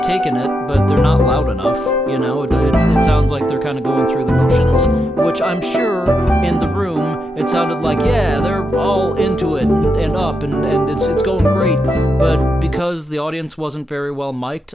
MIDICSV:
0, 0, Header, 1, 4, 480
1, 0, Start_track
1, 0, Key_signature, 1, "major"
1, 0, Tempo, 443459
1, 1047, Time_signature, 4, 2, 24, 8
1, 13853, End_track
2, 0, Start_track
2, 0, Title_t, "Steel pan"
2, 0, Program_c, 0, 114
2, 50, Note_on_c, 0, 78, 64
2, 107, Note_off_c, 0, 78, 0
2, 119, Note_on_c, 0, 78, 68
2, 190, Note_off_c, 0, 78, 0
2, 216, Note_on_c, 0, 78, 63
2, 277, Note_off_c, 0, 78, 0
2, 1053, Note_on_c, 0, 71, 73
2, 1273, Note_off_c, 0, 71, 0
2, 1293, Note_on_c, 0, 72, 81
2, 1783, Note_off_c, 0, 72, 0
2, 1786, Note_on_c, 0, 74, 77
2, 2016, Note_on_c, 0, 72, 85
2, 2022, Note_off_c, 0, 74, 0
2, 2968, Note_on_c, 0, 76, 97
2, 2997, Note_off_c, 0, 72, 0
2, 3203, Note_on_c, 0, 79, 92
2, 3212, Note_off_c, 0, 76, 0
2, 3648, Note_off_c, 0, 79, 0
2, 4885, Note_on_c, 0, 71, 85
2, 4992, Note_off_c, 0, 71, 0
2, 5117, Note_on_c, 0, 72, 77
2, 5613, Note_off_c, 0, 72, 0
2, 5613, Note_on_c, 0, 74, 86
2, 5853, Note_off_c, 0, 74, 0
2, 5862, Note_on_c, 0, 76, 86
2, 6206, Note_off_c, 0, 76, 0
2, 6219, Note_on_c, 0, 76, 94
2, 6576, Note_off_c, 0, 76, 0
2, 6579, Note_on_c, 0, 74, 89
2, 6683, Note_off_c, 0, 74, 0
2, 6816, Note_on_c, 0, 79, 88
2, 8206, Note_off_c, 0, 79, 0
2, 9446, Note_on_c, 0, 71, 74
2, 9692, Note_off_c, 0, 71, 0
2, 9701, Note_on_c, 0, 67, 69
2, 9917, Note_off_c, 0, 67, 0
2, 9941, Note_on_c, 0, 69, 71
2, 10045, Note_off_c, 0, 69, 0
2, 10190, Note_on_c, 0, 66, 72
2, 10495, Note_on_c, 0, 67, 73
2, 10508, Note_off_c, 0, 66, 0
2, 10565, Note_off_c, 0, 67, 0
2, 10653, Note_on_c, 0, 69, 77
2, 11602, Note_on_c, 0, 67, 84
2, 11641, Note_off_c, 0, 69, 0
2, 11917, Note_on_c, 0, 71, 75
2, 11936, Note_off_c, 0, 67, 0
2, 12086, Note_on_c, 0, 69, 80
2, 12089, Note_off_c, 0, 71, 0
2, 12386, Note_off_c, 0, 69, 0
2, 12394, Note_on_c, 0, 74, 94
2, 12551, Note_off_c, 0, 74, 0
2, 12560, Note_on_c, 0, 72, 93
2, 12859, Note_on_c, 0, 76, 91
2, 12896, Note_off_c, 0, 72, 0
2, 13203, Note_on_c, 0, 74, 82
2, 13206, Note_off_c, 0, 76, 0
2, 13853, Note_off_c, 0, 74, 0
2, 13853, End_track
3, 0, Start_track
3, 0, Title_t, "Steel pan"
3, 0, Program_c, 1, 114
3, 0, Note_on_c, 1, 59, 72
3, 0, Note_on_c, 1, 62, 65
3, 0, Note_on_c, 1, 67, 80
3, 147, Note_off_c, 1, 62, 0
3, 147, Note_off_c, 1, 67, 0
3, 150, Note_off_c, 1, 59, 0
3, 344, Note_on_c, 1, 62, 61
3, 347, Note_on_c, 1, 59, 68
3, 350, Note_on_c, 1, 67, 69
3, 412, Note_off_c, 1, 62, 0
3, 414, Note_off_c, 1, 59, 0
3, 416, Note_off_c, 1, 67, 0
3, 473, Note_on_c, 1, 59, 81
3, 475, Note_on_c, 1, 62, 72
3, 483, Note_on_c, 1, 67, 85
3, 678, Note_off_c, 1, 59, 0
3, 679, Note_off_c, 1, 62, 0
3, 683, Note_off_c, 1, 67, 0
3, 812, Note_on_c, 1, 59, 79
3, 817, Note_on_c, 1, 62, 73
3, 817, Note_on_c, 1, 67, 88
3, 886, Note_off_c, 1, 59, 0
3, 888, Note_off_c, 1, 62, 0
3, 888, Note_off_c, 1, 67, 0
3, 948, Note_on_c, 1, 62, 67
3, 954, Note_on_c, 1, 67, 80
3, 955, Note_on_c, 1, 59, 68
3, 1054, Note_off_c, 1, 62, 0
3, 1057, Note_off_c, 1, 59, 0
3, 1057, Note_off_c, 1, 67, 0
3, 1302, Note_on_c, 1, 60, 70
3, 1303, Note_on_c, 1, 67, 76
3, 1304, Note_on_c, 1, 64, 63
3, 1584, Note_off_c, 1, 60, 0
3, 1585, Note_off_c, 1, 64, 0
3, 1585, Note_off_c, 1, 67, 0
3, 1766, Note_on_c, 1, 67, 79
3, 1767, Note_on_c, 1, 64, 65
3, 1770, Note_on_c, 1, 60, 71
3, 2056, Note_off_c, 1, 64, 0
3, 2056, Note_off_c, 1, 67, 0
3, 2057, Note_off_c, 1, 60, 0
3, 2231, Note_on_c, 1, 60, 69
3, 2239, Note_on_c, 1, 64, 65
3, 2239, Note_on_c, 1, 67, 76
3, 2314, Note_off_c, 1, 60, 0
3, 2318, Note_off_c, 1, 64, 0
3, 2318, Note_off_c, 1, 67, 0
3, 2369, Note_on_c, 1, 64, 58
3, 2370, Note_on_c, 1, 60, 72
3, 2370, Note_on_c, 1, 69, 78
3, 2584, Note_off_c, 1, 60, 0
3, 2584, Note_off_c, 1, 64, 0
3, 2585, Note_off_c, 1, 69, 0
3, 2712, Note_on_c, 1, 67, 90
3, 2716, Note_on_c, 1, 60, 82
3, 2716, Note_on_c, 1, 64, 77
3, 2794, Note_off_c, 1, 67, 0
3, 2796, Note_off_c, 1, 60, 0
3, 2796, Note_off_c, 1, 64, 0
3, 2839, Note_on_c, 1, 67, 81
3, 2842, Note_on_c, 1, 60, 75
3, 2842, Note_on_c, 1, 64, 67
3, 2957, Note_off_c, 1, 67, 0
3, 2959, Note_off_c, 1, 60, 0
3, 2959, Note_off_c, 1, 64, 0
3, 3192, Note_on_c, 1, 64, 65
3, 3192, Note_on_c, 1, 69, 78
3, 3195, Note_on_c, 1, 60, 74
3, 3488, Note_off_c, 1, 64, 0
3, 3488, Note_off_c, 1, 69, 0
3, 3489, Note_off_c, 1, 60, 0
3, 3686, Note_on_c, 1, 60, 74
3, 3689, Note_on_c, 1, 69, 84
3, 3690, Note_on_c, 1, 64, 72
3, 3974, Note_off_c, 1, 60, 0
3, 3976, Note_off_c, 1, 64, 0
3, 3976, Note_off_c, 1, 69, 0
3, 4165, Note_on_c, 1, 60, 86
3, 4166, Note_on_c, 1, 64, 74
3, 4166, Note_on_c, 1, 67, 97
3, 4239, Note_off_c, 1, 60, 0
3, 4239, Note_off_c, 1, 67, 0
3, 4240, Note_off_c, 1, 64, 0
3, 4297, Note_on_c, 1, 60, 86
3, 4297, Note_on_c, 1, 69, 93
3, 4299, Note_on_c, 1, 64, 78
3, 4507, Note_off_c, 1, 60, 0
3, 4507, Note_off_c, 1, 69, 0
3, 4508, Note_off_c, 1, 64, 0
3, 4639, Note_on_c, 1, 71, 95
3, 4645, Note_on_c, 1, 60, 81
3, 4647, Note_on_c, 1, 64, 73
3, 4716, Note_off_c, 1, 71, 0
3, 4719, Note_off_c, 1, 60, 0
3, 4720, Note_off_c, 1, 64, 0
3, 4774, Note_on_c, 1, 69, 83
3, 4775, Note_on_c, 1, 60, 74
3, 4775, Note_on_c, 1, 64, 67
3, 4884, Note_off_c, 1, 60, 0
3, 4884, Note_off_c, 1, 64, 0
3, 4884, Note_off_c, 1, 69, 0
3, 5125, Note_on_c, 1, 67, 85
3, 5127, Note_on_c, 1, 64, 69
3, 5128, Note_on_c, 1, 59, 76
3, 5413, Note_off_c, 1, 67, 0
3, 5414, Note_off_c, 1, 64, 0
3, 5415, Note_off_c, 1, 59, 0
3, 5595, Note_on_c, 1, 64, 68
3, 5597, Note_on_c, 1, 67, 82
3, 5599, Note_on_c, 1, 59, 69
3, 5888, Note_off_c, 1, 64, 0
3, 5889, Note_off_c, 1, 67, 0
3, 5890, Note_off_c, 1, 59, 0
3, 6087, Note_on_c, 1, 64, 62
3, 6087, Note_on_c, 1, 67, 72
3, 6093, Note_on_c, 1, 59, 71
3, 6160, Note_off_c, 1, 64, 0
3, 6160, Note_off_c, 1, 67, 0
3, 6163, Note_off_c, 1, 59, 0
3, 6212, Note_on_c, 1, 59, 69
3, 6220, Note_on_c, 1, 66, 76
3, 6222, Note_on_c, 1, 64, 64
3, 6424, Note_off_c, 1, 59, 0
3, 6428, Note_off_c, 1, 66, 0
3, 6429, Note_off_c, 1, 64, 0
3, 6571, Note_on_c, 1, 59, 74
3, 6571, Note_on_c, 1, 64, 61
3, 6574, Note_on_c, 1, 67, 76
3, 6642, Note_off_c, 1, 59, 0
3, 6642, Note_off_c, 1, 64, 0
3, 6643, Note_off_c, 1, 67, 0
3, 6690, Note_on_c, 1, 59, 73
3, 6694, Note_on_c, 1, 66, 82
3, 6698, Note_on_c, 1, 64, 70
3, 6801, Note_off_c, 1, 59, 0
3, 6804, Note_off_c, 1, 66, 0
3, 6805, Note_off_c, 1, 64, 0
3, 7049, Note_on_c, 1, 62, 63
3, 7049, Note_on_c, 1, 67, 79
3, 7052, Note_on_c, 1, 59, 71
3, 7335, Note_off_c, 1, 67, 0
3, 7336, Note_off_c, 1, 62, 0
3, 7337, Note_off_c, 1, 59, 0
3, 7533, Note_on_c, 1, 59, 82
3, 7534, Note_on_c, 1, 67, 87
3, 7538, Note_on_c, 1, 62, 78
3, 7818, Note_off_c, 1, 59, 0
3, 7818, Note_off_c, 1, 67, 0
3, 7820, Note_off_c, 1, 62, 0
3, 8011, Note_on_c, 1, 62, 76
3, 8011, Note_on_c, 1, 67, 96
3, 8015, Note_on_c, 1, 59, 82
3, 8082, Note_off_c, 1, 62, 0
3, 8082, Note_off_c, 1, 67, 0
3, 8084, Note_off_c, 1, 59, 0
3, 8138, Note_on_c, 1, 59, 86
3, 8139, Note_on_c, 1, 67, 96
3, 8141, Note_on_c, 1, 62, 76
3, 8348, Note_off_c, 1, 59, 0
3, 8348, Note_off_c, 1, 67, 0
3, 8349, Note_off_c, 1, 62, 0
3, 8499, Note_on_c, 1, 67, 91
3, 8501, Note_on_c, 1, 59, 75
3, 8502, Note_on_c, 1, 62, 77
3, 8566, Note_off_c, 1, 67, 0
3, 8567, Note_off_c, 1, 59, 0
3, 8568, Note_off_c, 1, 62, 0
3, 8630, Note_on_c, 1, 62, 79
3, 8631, Note_on_c, 1, 59, 83
3, 8634, Note_on_c, 1, 69, 93
3, 8733, Note_off_c, 1, 59, 0
3, 8733, Note_off_c, 1, 62, 0
3, 8735, Note_off_c, 1, 69, 0
3, 8965, Note_on_c, 1, 57, 78
3, 8967, Note_on_c, 1, 62, 67
3, 8970, Note_on_c, 1, 67, 85
3, 9040, Note_off_c, 1, 57, 0
3, 9041, Note_off_c, 1, 62, 0
3, 9043, Note_off_c, 1, 67, 0
3, 9090, Note_on_c, 1, 62, 69
3, 9094, Note_on_c, 1, 57, 75
3, 9094, Note_on_c, 1, 67, 84
3, 9305, Note_off_c, 1, 62, 0
3, 9307, Note_off_c, 1, 57, 0
3, 9307, Note_off_c, 1, 67, 0
3, 9449, Note_on_c, 1, 57, 65
3, 9449, Note_on_c, 1, 67, 78
3, 9451, Note_on_c, 1, 62, 57
3, 9523, Note_off_c, 1, 57, 0
3, 9523, Note_off_c, 1, 67, 0
3, 9524, Note_off_c, 1, 62, 0
3, 9560, Note_on_c, 1, 57, 68
3, 9564, Note_on_c, 1, 67, 75
3, 9565, Note_on_c, 1, 62, 64
3, 9781, Note_off_c, 1, 57, 0
3, 9782, Note_off_c, 1, 67, 0
3, 9783, Note_off_c, 1, 62, 0
3, 9928, Note_on_c, 1, 57, 65
3, 9929, Note_on_c, 1, 62, 62
3, 9932, Note_on_c, 1, 67, 75
3, 10218, Note_off_c, 1, 57, 0
3, 10219, Note_off_c, 1, 62, 0
3, 10220, Note_off_c, 1, 67, 0
3, 10416, Note_on_c, 1, 57, 66
3, 10416, Note_on_c, 1, 62, 56
3, 10417, Note_on_c, 1, 67, 65
3, 10702, Note_off_c, 1, 57, 0
3, 10702, Note_off_c, 1, 62, 0
3, 10703, Note_off_c, 1, 67, 0
3, 10905, Note_on_c, 1, 62, 60
3, 10907, Note_on_c, 1, 67, 75
3, 10908, Note_on_c, 1, 57, 65
3, 10972, Note_off_c, 1, 62, 0
3, 10974, Note_off_c, 1, 57, 0
3, 10974, Note_off_c, 1, 67, 0
3, 11029, Note_on_c, 1, 62, 64
3, 11036, Note_on_c, 1, 67, 68
3, 11039, Note_on_c, 1, 57, 64
3, 11237, Note_off_c, 1, 62, 0
3, 11240, Note_off_c, 1, 67, 0
3, 11242, Note_off_c, 1, 57, 0
3, 11383, Note_on_c, 1, 57, 83
3, 11386, Note_on_c, 1, 66, 88
3, 11390, Note_on_c, 1, 62, 71
3, 11452, Note_off_c, 1, 57, 0
3, 11454, Note_off_c, 1, 66, 0
3, 11455, Note_off_c, 1, 62, 0
3, 11508, Note_on_c, 1, 67, 73
3, 11510, Note_on_c, 1, 57, 68
3, 11512, Note_on_c, 1, 62, 67
3, 11717, Note_off_c, 1, 67, 0
3, 11718, Note_off_c, 1, 57, 0
3, 11719, Note_off_c, 1, 62, 0
3, 11861, Note_on_c, 1, 67, 77
3, 11864, Note_on_c, 1, 57, 67
3, 11867, Note_on_c, 1, 62, 58
3, 12147, Note_off_c, 1, 67, 0
3, 12148, Note_off_c, 1, 57, 0
3, 12149, Note_off_c, 1, 62, 0
3, 12331, Note_on_c, 1, 62, 62
3, 12336, Note_on_c, 1, 64, 77
3, 12338, Note_on_c, 1, 57, 68
3, 12571, Note_off_c, 1, 62, 0
3, 12574, Note_off_c, 1, 57, 0
3, 12574, Note_off_c, 1, 64, 0
3, 12818, Note_on_c, 1, 60, 66
3, 12818, Note_on_c, 1, 67, 77
3, 12821, Note_on_c, 1, 64, 64
3, 12891, Note_off_c, 1, 60, 0
3, 12891, Note_off_c, 1, 67, 0
3, 12892, Note_off_c, 1, 64, 0
3, 12949, Note_on_c, 1, 69, 70
3, 12950, Note_on_c, 1, 60, 68
3, 12952, Note_on_c, 1, 64, 66
3, 13159, Note_off_c, 1, 60, 0
3, 13159, Note_off_c, 1, 69, 0
3, 13160, Note_off_c, 1, 64, 0
3, 13291, Note_on_c, 1, 60, 70
3, 13291, Note_on_c, 1, 64, 66
3, 13295, Note_on_c, 1, 67, 74
3, 13368, Note_off_c, 1, 60, 0
3, 13368, Note_off_c, 1, 64, 0
3, 13370, Note_off_c, 1, 67, 0
3, 13418, Note_on_c, 1, 64, 64
3, 13422, Note_on_c, 1, 67, 76
3, 13423, Note_on_c, 1, 60, 68
3, 13633, Note_off_c, 1, 64, 0
3, 13636, Note_off_c, 1, 60, 0
3, 13636, Note_off_c, 1, 67, 0
3, 13783, Note_on_c, 1, 60, 62
3, 13783, Note_on_c, 1, 69, 75
3, 13785, Note_on_c, 1, 64, 61
3, 13853, Note_off_c, 1, 60, 0
3, 13853, Note_off_c, 1, 64, 0
3, 13853, Note_off_c, 1, 69, 0
3, 13853, End_track
4, 0, Start_track
4, 0, Title_t, "Upright bass"
4, 0, Program_c, 2, 32
4, 796, Note_on_c, 2, 43, 86
4, 994, Note_off_c, 2, 43, 0
4, 1048, Note_on_c, 2, 36, 102
4, 1343, Note_off_c, 2, 36, 0
4, 1408, Note_on_c, 2, 35, 92
4, 1603, Note_off_c, 2, 35, 0
4, 2711, Note_on_c, 2, 35, 84
4, 2909, Note_off_c, 2, 35, 0
4, 2957, Note_on_c, 2, 33, 105
4, 3255, Note_off_c, 2, 33, 0
4, 3319, Note_on_c, 2, 31, 92
4, 3517, Note_off_c, 2, 31, 0
4, 4635, Note_on_c, 2, 29, 89
4, 4831, Note_off_c, 2, 29, 0
4, 4867, Note_on_c, 2, 28, 95
4, 5168, Note_off_c, 2, 28, 0
4, 5238, Note_on_c, 2, 38, 95
4, 5435, Note_off_c, 2, 38, 0
4, 6560, Note_on_c, 2, 28, 86
4, 6753, Note_off_c, 2, 28, 0
4, 6788, Note_on_c, 2, 38, 95
4, 7089, Note_off_c, 2, 38, 0
4, 7166, Note_on_c, 2, 42, 91
4, 7360, Note_off_c, 2, 42, 0
4, 8474, Note_on_c, 2, 33, 80
4, 8671, Note_off_c, 2, 33, 0
4, 8717, Note_on_c, 2, 31, 89
4, 9016, Note_off_c, 2, 31, 0
4, 9086, Note_on_c, 2, 31, 74
4, 9930, Note_off_c, 2, 31, 0
4, 9930, Note_on_c, 2, 28, 80
4, 10316, Note_off_c, 2, 28, 0
4, 10396, Note_on_c, 2, 38, 84
4, 10594, Note_off_c, 2, 38, 0
4, 10640, Note_on_c, 2, 31, 83
4, 10940, Note_off_c, 2, 31, 0
4, 11017, Note_on_c, 2, 31, 80
4, 11845, Note_off_c, 2, 31, 0
4, 11845, Note_on_c, 2, 28, 80
4, 12235, Note_off_c, 2, 28, 0
4, 12330, Note_on_c, 2, 43, 93
4, 12524, Note_off_c, 2, 43, 0
4, 12573, Note_on_c, 2, 36, 84
4, 12869, Note_off_c, 2, 36, 0
4, 12935, Note_on_c, 2, 36, 85
4, 13768, Note_off_c, 2, 36, 0
4, 13768, Note_on_c, 2, 33, 77
4, 13853, Note_off_c, 2, 33, 0
4, 13853, End_track
0, 0, End_of_file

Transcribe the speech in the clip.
taken it, but they're not loud enough. You know, it it, it sounds like they're kind of going through the motions, which I'm sure in the room it sounded like yeah they're all into it and, and up and and it's it's going great, but because the audience wasn't very well mic'd